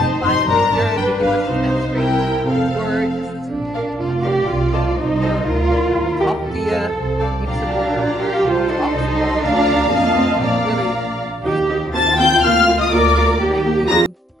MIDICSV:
0, 0, Header, 1, 6, 480
1, 0, Start_track
1, 0, Key_signature, -2, "major"
1, 0, Tempo, 490196
1, 463, Time_signature, 2, 2, 24, 8
1, 1425, Tempo, 505476
1, 4305, Tempo, 493827
1, 9585, Tempo, 508475
1, 11025, Tempo, 488202
1, 13595, End_track
2, 0, Start_track
2, 0, Title_t, "Violin section"
2, 0, Program_c, 0, 48
2, 0, Note_on_c, 0, 72, 70
2, 455, Note_off_c, 0, 72, 0
2, 469, Note_on_c, 0, 70, 66
2, 936, Note_off_c, 0, 70, 0
2, 951, Note_on_c, 0, 71, 68
2, 1429, Note_off_c, 0, 71, 0
2, 1435, Note_on_c, 0, 72, 66
2, 1897, Note_off_c, 0, 72, 0
2, 1907, Note_on_c, 0, 70, 53
2, 2387, Note_on_c, 0, 69, 45
2, 2388, Note_off_c, 0, 70, 0
2, 3122, Note_off_c, 0, 69, 0
2, 3601, Note_on_c, 0, 77, 35
2, 3604, Note_off_c, 0, 77, 0
2, 3604, Note_on_c, 0, 77, 32
2, 3678, Note_off_c, 0, 77, 0
2, 4067, Note_on_c, 0, 77, 41
2, 4069, Note_off_c, 0, 77, 0
2, 4069, Note_on_c, 0, 77, 38
2, 4144, Note_off_c, 0, 77, 0
2, 4538, Note_on_c, 0, 75, 42
2, 4538, Note_on_c, 0, 81, 44
2, 4614, Note_off_c, 0, 81, 0
2, 4615, Note_off_c, 0, 75, 0
2, 5009, Note_on_c, 0, 75, 48
2, 5009, Note_on_c, 0, 81, 49
2, 5085, Note_off_c, 0, 81, 0
2, 5086, Note_off_c, 0, 75, 0
2, 5489, Note_on_c, 0, 77, 40
2, 5491, Note_on_c, 0, 74, 40
2, 5567, Note_off_c, 0, 77, 0
2, 5568, Note_off_c, 0, 74, 0
2, 5970, Note_on_c, 0, 79, 35
2, 5971, Note_off_c, 0, 79, 0
2, 5971, Note_on_c, 0, 79, 35
2, 6049, Note_off_c, 0, 79, 0
2, 6466, Note_on_c, 0, 81, 29
2, 6467, Note_on_c, 0, 77, 31
2, 6544, Note_off_c, 0, 77, 0
2, 6544, Note_off_c, 0, 81, 0
2, 6951, Note_on_c, 0, 77, 33
2, 6952, Note_on_c, 0, 81, 31
2, 7029, Note_off_c, 0, 77, 0
2, 7030, Note_off_c, 0, 81, 0
2, 7196, Note_on_c, 0, 77, 41
2, 7196, Note_on_c, 0, 82, 40
2, 7423, Note_off_c, 0, 77, 0
2, 7423, Note_off_c, 0, 82, 0
2, 7444, Note_on_c, 0, 77, 36
2, 7444, Note_on_c, 0, 82, 34
2, 7674, Note_off_c, 0, 77, 0
2, 7674, Note_off_c, 0, 82, 0
2, 7685, Note_on_c, 0, 77, 40
2, 7686, Note_on_c, 0, 82, 40
2, 7919, Note_off_c, 0, 77, 0
2, 7919, Note_off_c, 0, 82, 0
2, 7930, Note_on_c, 0, 77, 37
2, 7931, Note_on_c, 0, 82, 40
2, 8163, Note_on_c, 0, 72, 46
2, 8165, Note_on_c, 0, 81, 48
2, 8168, Note_off_c, 0, 77, 0
2, 8168, Note_off_c, 0, 82, 0
2, 8385, Note_off_c, 0, 72, 0
2, 8387, Note_off_c, 0, 81, 0
2, 8401, Note_on_c, 0, 84, 43
2, 8403, Note_on_c, 0, 75, 42
2, 8638, Note_off_c, 0, 75, 0
2, 8638, Note_off_c, 0, 84, 0
2, 8639, Note_on_c, 0, 72, 50
2, 8641, Note_on_c, 0, 81, 52
2, 8872, Note_off_c, 0, 72, 0
2, 8873, Note_off_c, 0, 81, 0
2, 8878, Note_on_c, 0, 75, 50
2, 8879, Note_on_c, 0, 84, 52
2, 9108, Note_on_c, 0, 77, 65
2, 9109, Note_on_c, 0, 82, 65
2, 9111, Note_off_c, 0, 75, 0
2, 9111, Note_off_c, 0, 84, 0
2, 9553, Note_off_c, 0, 77, 0
2, 9553, Note_off_c, 0, 82, 0
2, 9587, Note_on_c, 0, 77, 66
2, 9587, Note_on_c, 0, 81, 65
2, 10050, Note_off_c, 0, 77, 0
2, 10061, Note_on_c, 0, 77, 51
2, 10061, Note_on_c, 0, 82, 53
2, 10063, Note_off_c, 0, 81, 0
2, 10819, Note_off_c, 0, 77, 0
2, 10834, Note_off_c, 0, 82, 0
2, 11513, Note_on_c, 0, 81, 83
2, 11735, Note_off_c, 0, 81, 0
2, 11745, Note_on_c, 0, 79, 77
2, 11984, Note_off_c, 0, 79, 0
2, 11990, Note_on_c, 0, 77, 82
2, 12344, Note_off_c, 0, 77, 0
2, 12353, Note_on_c, 0, 75, 68
2, 12470, Note_off_c, 0, 75, 0
2, 12472, Note_on_c, 0, 74, 71
2, 12942, Note_off_c, 0, 74, 0
2, 13422, Note_on_c, 0, 82, 89
2, 13501, Note_off_c, 0, 82, 0
2, 13595, End_track
3, 0, Start_track
3, 0, Title_t, "Violin section"
3, 0, Program_c, 1, 48
3, 233, Note_on_c, 1, 84, 85
3, 463, Note_off_c, 1, 84, 0
3, 474, Note_on_c, 1, 82, 79
3, 704, Note_off_c, 1, 82, 0
3, 713, Note_on_c, 1, 81, 80
3, 947, Note_off_c, 1, 81, 0
3, 951, Note_on_c, 1, 79, 67
3, 1030, Note_off_c, 1, 79, 0
3, 1182, Note_on_c, 1, 77, 63
3, 1420, Note_off_c, 1, 77, 0
3, 1907, Note_on_c, 1, 79, 64
3, 2355, Note_off_c, 1, 79, 0
3, 2396, Note_on_c, 1, 77, 55
3, 3112, Note_off_c, 1, 77, 0
3, 3839, Note_on_c, 1, 74, 50
3, 4742, Note_off_c, 1, 74, 0
3, 4773, Note_on_c, 1, 72, 58
3, 5248, Note_off_c, 1, 72, 0
3, 5256, Note_on_c, 1, 70, 58
3, 5727, Note_off_c, 1, 70, 0
3, 5743, Note_on_c, 1, 70, 50
3, 6215, Note_off_c, 1, 70, 0
3, 6227, Note_on_c, 1, 69, 40
3, 6663, Note_off_c, 1, 69, 0
3, 6714, Note_on_c, 1, 72, 41
3, 6939, Note_off_c, 1, 72, 0
3, 6951, Note_on_c, 1, 74, 43
3, 7197, Note_off_c, 1, 74, 0
3, 7205, Note_on_c, 1, 67, 45
3, 7654, Note_off_c, 1, 67, 0
3, 7698, Note_on_c, 1, 65, 42
3, 8168, Note_on_c, 1, 69, 55
3, 8172, Note_off_c, 1, 65, 0
3, 9109, Note_off_c, 1, 69, 0
3, 9110, Note_on_c, 1, 77, 76
3, 10045, Note_off_c, 1, 77, 0
3, 10067, Note_on_c, 1, 74, 57
3, 10776, Note_off_c, 1, 74, 0
3, 11517, Note_on_c, 1, 93, 84
3, 11738, Note_off_c, 1, 93, 0
3, 11761, Note_on_c, 1, 91, 93
3, 11987, Note_on_c, 1, 89, 91
3, 11992, Note_off_c, 1, 91, 0
3, 12342, Note_off_c, 1, 89, 0
3, 12357, Note_on_c, 1, 87, 82
3, 12472, Note_off_c, 1, 87, 0
3, 12475, Note_on_c, 1, 86, 83
3, 12953, Note_off_c, 1, 86, 0
3, 13428, Note_on_c, 1, 94, 97
3, 13595, Note_off_c, 1, 94, 0
3, 13595, End_track
4, 0, Start_track
4, 0, Title_t, "Viola section"
4, 0, Program_c, 2, 48
4, 0, Note_on_c, 2, 63, 56
4, 0, Note_on_c, 2, 72, 59
4, 218, Note_off_c, 2, 72, 0
4, 220, Note_off_c, 2, 63, 0
4, 230, Note_on_c, 2, 72, 56
4, 232, Note_on_c, 2, 63, 57
4, 461, Note_off_c, 2, 72, 0
4, 462, Note_off_c, 2, 63, 0
4, 467, Note_on_c, 2, 70, 52
4, 469, Note_on_c, 2, 62, 56
4, 695, Note_off_c, 2, 70, 0
4, 696, Note_off_c, 2, 62, 0
4, 707, Note_on_c, 2, 70, 54
4, 708, Note_on_c, 2, 62, 49
4, 930, Note_off_c, 2, 62, 0
4, 940, Note_off_c, 2, 70, 0
4, 942, Note_on_c, 2, 62, 53
4, 942, Note_on_c, 2, 71, 54
4, 1173, Note_off_c, 2, 62, 0
4, 1174, Note_off_c, 2, 71, 0
4, 1184, Note_on_c, 2, 62, 52
4, 1186, Note_on_c, 2, 71, 50
4, 1421, Note_off_c, 2, 62, 0
4, 1421, Note_off_c, 2, 71, 0
4, 1431, Note_on_c, 2, 63, 54
4, 1432, Note_on_c, 2, 72, 50
4, 1871, Note_off_c, 2, 63, 0
4, 1872, Note_off_c, 2, 72, 0
4, 1900, Note_on_c, 2, 64, 48
4, 1900, Note_on_c, 2, 70, 47
4, 2385, Note_off_c, 2, 64, 0
4, 2385, Note_off_c, 2, 70, 0
4, 2385, Note_on_c, 2, 60, 40
4, 2386, Note_on_c, 2, 69, 41
4, 3153, Note_off_c, 2, 60, 0
4, 3153, Note_off_c, 2, 69, 0
4, 3599, Note_on_c, 2, 70, 37
4, 3599, Note_on_c, 2, 74, 36
4, 3674, Note_off_c, 2, 74, 0
4, 3675, Note_off_c, 2, 70, 0
4, 4072, Note_on_c, 2, 74, 41
4, 4073, Note_on_c, 2, 70, 43
4, 4147, Note_off_c, 2, 70, 0
4, 4147, Note_off_c, 2, 74, 0
4, 4542, Note_on_c, 2, 72, 47
4, 4544, Note_on_c, 2, 69, 47
4, 4617, Note_off_c, 2, 72, 0
4, 4619, Note_off_c, 2, 69, 0
4, 5014, Note_on_c, 2, 69, 53
4, 5016, Note_on_c, 2, 72, 50
4, 5090, Note_off_c, 2, 69, 0
4, 5091, Note_off_c, 2, 72, 0
4, 5490, Note_on_c, 2, 70, 47
4, 5491, Note_off_c, 2, 70, 0
4, 5491, Note_on_c, 2, 70, 46
4, 5568, Note_off_c, 2, 70, 0
4, 5972, Note_on_c, 2, 70, 40
4, 5972, Note_on_c, 2, 75, 38
4, 6050, Note_off_c, 2, 70, 0
4, 6050, Note_off_c, 2, 75, 0
4, 6461, Note_on_c, 2, 69, 33
4, 6462, Note_on_c, 2, 72, 33
4, 6539, Note_off_c, 2, 69, 0
4, 6539, Note_off_c, 2, 72, 0
4, 6947, Note_on_c, 2, 72, 34
4, 6948, Note_on_c, 2, 69, 34
4, 7025, Note_off_c, 2, 69, 0
4, 7025, Note_off_c, 2, 72, 0
4, 7201, Note_on_c, 2, 65, 40
4, 7203, Note_on_c, 2, 74, 40
4, 7426, Note_off_c, 2, 65, 0
4, 7427, Note_off_c, 2, 74, 0
4, 7438, Note_on_c, 2, 70, 39
4, 7439, Note_on_c, 2, 77, 37
4, 7680, Note_on_c, 2, 65, 42
4, 7680, Note_on_c, 2, 74, 40
4, 7682, Note_off_c, 2, 70, 0
4, 7683, Note_off_c, 2, 77, 0
4, 7924, Note_off_c, 2, 65, 0
4, 7924, Note_off_c, 2, 74, 0
4, 7925, Note_on_c, 2, 77, 43
4, 7926, Note_on_c, 2, 70, 39
4, 8164, Note_on_c, 2, 72, 44
4, 8165, Note_off_c, 2, 77, 0
4, 8166, Note_off_c, 2, 70, 0
4, 8166, Note_off_c, 2, 72, 0
4, 8166, Note_on_c, 2, 72, 45
4, 8387, Note_off_c, 2, 72, 0
4, 8400, Note_on_c, 2, 69, 44
4, 8402, Note_off_c, 2, 69, 0
4, 8402, Note_on_c, 2, 69, 47
4, 8638, Note_off_c, 2, 69, 0
4, 8640, Note_on_c, 2, 72, 52
4, 8642, Note_off_c, 2, 72, 0
4, 8642, Note_on_c, 2, 72, 52
4, 8874, Note_off_c, 2, 72, 0
4, 8874, Note_on_c, 2, 69, 54
4, 8878, Note_off_c, 2, 69, 0
4, 8878, Note_on_c, 2, 69, 53
4, 9110, Note_off_c, 2, 69, 0
4, 9112, Note_on_c, 2, 74, 60
4, 9114, Note_on_c, 2, 77, 61
4, 9555, Note_off_c, 2, 74, 0
4, 9556, Note_off_c, 2, 77, 0
4, 9588, Note_on_c, 2, 75, 65
4, 9588, Note_on_c, 2, 77, 61
4, 10054, Note_off_c, 2, 75, 0
4, 10054, Note_off_c, 2, 77, 0
4, 10066, Note_on_c, 2, 74, 49
4, 10066, Note_on_c, 2, 77, 51
4, 10821, Note_off_c, 2, 74, 0
4, 10821, Note_off_c, 2, 77, 0
4, 11028, Note_on_c, 2, 63, 60
4, 11028, Note_on_c, 2, 67, 62
4, 11106, Note_off_c, 2, 67, 0
4, 11107, Note_off_c, 2, 63, 0
4, 11268, Note_on_c, 2, 67, 55
4, 11270, Note_on_c, 2, 63, 55
4, 11347, Note_off_c, 2, 67, 0
4, 11348, Note_off_c, 2, 63, 0
4, 11511, Note_on_c, 2, 60, 59
4, 11511, Note_on_c, 2, 65, 55
4, 11590, Note_off_c, 2, 60, 0
4, 11590, Note_off_c, 2, 65, 0
4, 11748, Note_on_c, 2, 60, 59
4, 11750, Note_on_c, 2, 65, 59
4, 11826, Note_off_c, 2, 60, 0
4, 11829, Note_off_c, 2, 65, 0
4, 11995, Note_on_c, 2, 58, 65
4, 11995, Note_on_c, 2, 65, 65
4, 12073, Note_off_c, 2, 65, 0
4, 12074, Note_off_c, 2, 58, 0
4, 12238, Note_on_c, 2, 58, 60
4, 12238, Note_on_c, 2, 65, 63
4, 12316, Note_off_c, 2, 58, 0
4, 12316, Note_off_c, 2, 65, 0
4, 12474, Note_on_c, 2, 58, 62
4, 12475, Note_on_c, 2, 65, 63
4, 12553, Note_off_c, 2, 58, 0
4, 12553, Note_off_c, 2, 65, 0
4, 12712, Note_on_c, 2, 58, 65
4, 12715, Note_on_c, 2, 65, 63
4, 12791, Note_off_c, 2, 58, 0
4, 12793, Note_off_c, 2, 65, 0
4, 12954, Note_on_c, 2, 58, 62
4, 12956, Note_on_c, 2, 67, 67
4, 13032, Note_off_c, 2, 58, 0
4, 13035, Note_off_c, 2, 67, 0
4, 13187, Note_on_c, 2, 67, 64
4, 13192, Note_on_c, 2, 58, 67
4, 13266, Note_off_c, 2, 67, 0
4, 13271, Note_off_c, 2, 58, 0
4, 13432, Note_on_c, 2, 62, 66
4, 13433, Note_on_c, 2, 68, 67
4, 13511, Note_off_c, 2, 62, 0
4, 13511, Note_off_c, 2, 68, 0
4, 13595, End_track
5, 0, Start_track
5, 0, Title_t, "Cello section"
5, 0, Program_c, 3, 48
5, 228, Note_on_c, 3, 41, 56
5, 306, Note_off_c, 3, 41, 0
5, 465, Note_on_c, 3, 43, 64
5, 543, Note_off_c, 3, 43, 0
5, 706, Note_on_c, 3, 43, 59
5, 785, Note_off_c, 3, 43, 0
5, 944, Note_on_c, 3, 43, 57
5, 1023, Note_off_c, 3, 43, 0
5, 1182, Note_on_c, 3, 43, 53
5, 1261, Note_off_c, 3, 43, 0
5, 1427, Note_on_c, 3, 48, 52
5, 1869, Note_off_c, 3, 48, 0
5, 1902, Note_on_c, 3, 48, 48
5, 2376, Note_off_c, 3, 48, 0
5, 2384, Note_on_c, 3, 41, 42
5, 3168, Note_off_c, 3, 41, 0
5, 3359, Note_on_c, 3, 62, 50
5, 3800, Note_off_c, 3, 62, 0
5, 3832, Note_on_c, 3, 65, 53
5, 4069, Note_off_c, 3, 65, 0
5, 4069, Note_on_c, 3, 67, 61
5, 4302, Note_on_c, 3, 65, 56
5, 4305, Note_off_c, 3, 67, 0
5, 4774, Note_on_c, 3, 63, 73
5, 4776, Note_off_c, 3, 65, 0
5, 5239, Note_off_c, 3, 63, 0
5, 5248, Note_on_c, 3, 65, 76
5, 5968, Note_on_c, 3, 67, 54
5, 5974, Note_off_c, 3, 65, 0
5, 6046, Note_off_c, 3, 67, 0
5, 6214, Note_on_c, 3, 69, 53
5, 6936, Note_off_c, 3, 69, 0
5, 7196, Note_on_c, 3, 62, 61
5, 7886, Note_off_c, 3, 62, 0
5, 7919, Note_on_c, 3, 67, 65
5, 8162, Note_off_c, 3, 67, 0
5, 8162, Note_on_c, 3, 65, 62
5, 8399, Note_on_c, 3, 62, 72
5, 8402, Note_off_c, 3, 65, 0
5, 8635, Note_on_c, 3, 63, 76
5, 8636, Note_off_c, 3, 62, 0
5, 9096, Note_off_c, 3, 63, 0
5, 9106, Note_on_c, 3, 62, 85
5, 9585, Note_off_c, 3, 62, 0
5, 9585, Note_on_c, 3, 58, 82
5, 9817, Note_off_c, 3, 58, 0
5, 9819, Note_on_c, 3, 60, 73
5, 10061, Note_off_c, 3, 60, 0
5, 10062, Note_on_c, 3, 58, 61
5, 10546, Note_off_c, 3, 58, 0
5, 11026, Note_on_c, 3, 67, 74
5, 11477, Note_off_c, 3, 67, 0
5, 11512, Note_on_c, 3, 65, 68
5, 12454, Note_off_c, 3, 65, 0
5, 12468, Note_on_c, 3, 70, 72
5, 12940, Note_off_c, 3, 70, 0
5, 12948, Note_on_c, 3, 67, 74
5, 13416, Note_off_c, 3, 67, 0
5, 13426, Note_on_c, 3, 65, 77
5, 13595, Note_off_c, 3, 65, 0
5, 13595, End_track
6, 0, Start_track
6, 0, Title_t, "Double bass section"
6, 0, Program_c, 4, 48
6, 228, Note_on_c, 4, 29, 58
6, 306, Note_off_c, 4, 29, 0
6, 470, Note_on_c, 4, 31, 63
6, 548, Note_off_c, 4, 31, 0
6, 708, Note_on_c, 4, 31, 57
6, 787, Note_off_c, 4, 31, 0
6, 946, Note_on_c, 4, 31, 59
6, 1025, Note_off_c, 4, 31, 0
6, 1188, Note_on_c, 4, 31, 50
6, 1266, Note_off_c, 4, 31, 0
6, 1430, Note_on_c, 4, 36, 60
6, 1870, Note_off_c, 4, 36, 0
6, 1904, Note_on_c, 4, 36, 54
6, 2377, Note_off_c, 4, 36, 0
6, 2388, Note_on_c, 4, 29, 46
6, 3170, Note_off_c, 4, 29, 0
6, 3362, Note_on_c, 4, 34, 43
6, 3755, Note_off_c, 4, 34, 0
6, 3833, Note_on_c, 4, 29, 50
6, 4227, Note_off_c, 4, 29, 0
6, 4306, Note_on_c, 4, 36, 56
6, 4700, Note_off_c, 4, 36, 0
6, 4779, Note_on_c, 4, 36, 61
6, 5171, Note_off_c, 4, 36, 0
6, 5249, Note_on_c, 4, 38, 62
6, 5652, Note_off_c, 4, 38, 0
6, 5728, Note_on_c, 4, 39, 50
6, 6135, Note_off_c, 4, 39, 0
6, 6220, Note_on_c, 4, 41, 42
6, 6627, Note_off_c, 4, 41, 0
6, 6703, Note_on_c, 4, 36, 42
6, 7114, Note_off_c, 4, 36, 0
6, 7191, Note_on_c, 4, 34, 54
6, 7601, Note_off_c, 4, 34, 0
6, 7678, Note_on_c, 4, 34, 54
6, 8084, Note_off_c, 4, 34, 0
6, 8165, Note_on_c, 4, 36, 61
6, 8562, Note_off_c, 4, 36, 0
6, 8639, Note_on_c, 4, 36, 71
6, 9031, Note_off_c, 4, 36, 0
6, 9103, Note_on_c, 4, 38, 68
6, 9550, Note_off_c, 4, 38, 0
6, 9586, Note_on_c, 4, 41, 68
6, 10061, Note_on_c, 4, 34, 54
6, 10063, Note_off_c, 4, 41, 0
6, 10818, Note_off_c, 4, 34, 0
6, 11023, Note_on_c, 4, 39, 75
6, 11452, Note_off_c, 4, 39, 0
6, 11506, Note_on_c, 4, 39, 76
6, 11933, Note_off_c, 4, 39, 0
6, 11990, Note_on_c, 4, 38, 70
6, 12415, Note_off_c, 4, 38, 0
6, 12470, Note_on_c, 4, 38, 78
6, 12894, Note_off_c, 4, 38, 0
6, 12950, Note_on_c, 4, 39, 80
6, 13371, Note_off_c, 4, 39, 0
6, 13428, Note_on_c, 4, 41, 86
6, 13595, Note_off_c, 4, 41, 0
6, 13595, End_track
0, 0, End_of_file